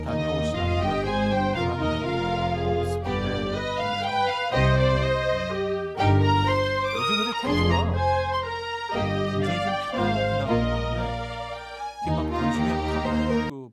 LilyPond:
<<
  \new Staff \with { instrumentName = "Violin section" } { \time 3/4 \key c \minor \tempo 4 = 121 ees''4 f''8 g''8 aes''8 g''8 | f''8 ees''8 f''4. r8 | d''4 ees''8 f''8 g''8 f''8 | ees''8 d''8 ees''4. r8 |
\key ees \major g''8 bes''8 c'''8. d'''16 ees'''8. bes''16 | c'''8 bes''8 aes''8. c'''16 bes''4 | ees''4 f''8 g''8 f''4 | ees''4 d''4. r8 |
r8 bes''4 bes''4 bes''8 | }
  \new Staff \with { instrumentName = "Viola section" } { \time 3/4 \key c \minor r4 ees''4 c''4 | bes'2 aes'4 | g'4 b'4 b'4 | c''2 g'4 |
\key ees \major bes'4 c''4 bes'4 | aes'4 c''4 bes'4 | g'4 d''4 c''4 | bes'2~ bes'8 r8 |
r8 <bes ees'>4 <bes ees'>4 <bes ees'>8 | }
  \new Staff \with { instrumentName = "Violin section" } { \time 3/4 \key c \minor ees'4 f'8 g'8 aes'8 g'8 | f'8 ees'8 f'4. r8 | <b g'>8 r2 r8 | <c' g'>8 r2 r8 |
\key ees \major <ees' g'>8 r2 r8 | <d' aes'>8 r2 r8 | <bes g'>8 r4. <c' f'>8 r8 | <bes f'>8 r8 f''4 g''8 aes''8 |
ees'8 f'8 g'4 c''8 bes'8 | }
  \new Staff \with { instrumentName = "Cello section" } { \clef bass \time 3/4 \key c \minor ees,4 f,8 g,8 aes,8 g,8 | f,8 ees,8 f,4. r8 | g,4 r2 | c4 r2 |
\key ees \major g,4 r2 | f,4 r2 | g,4 r4 aes,4 | bes,4 r2 |
ees,4 ees,4 ees,4 | }
  \new Staff \with { instrumentName = "Double bass section" } { \clef bass \time 3/4 \key c \minor ees,4 f,,8 g,,8 aes,,8 g,,8 | f,,8 ees,8 f,,4. r8 | g,,4 r2 | c,4 r2 |
\key ees \major g,,4 r2 | f,,4 r2 | g,,4 r4 aes,,4 | bes,,4 r2 |
ees,4 ees,4 ees,4 | }
>>